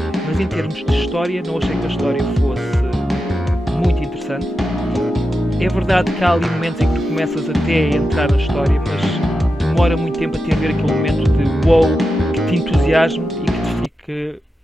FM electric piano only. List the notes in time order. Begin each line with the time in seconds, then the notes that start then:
Already playing: A#3 C4 D#4 G4
0.86 A#3 C#4 F4 G#4
1.98 A#3 C#4 F4 G#4
3.83 C4 D#4 F4 G#4
4.94 C4 D#4 F4 G#4
6.79 A#3 D4 F4 G4
7.91 A#3 D4 F4 G4
9.76 A#3 C4 D#4 G4
10.87 A#3 C4 D#4 G4
11.81 A#3 C4 D#4 G4
12.35 A#3 C4 D#4 G4
12.72 A#3 C#4 F4 G#4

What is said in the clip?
Mas em termos de história, não achei que a história fosse muito interessante. É verdade que há ali momentos em que tu começas até a entrar na história, mas demora muito tempo até haver aquele momento de wow, que te entusiasme e que te fique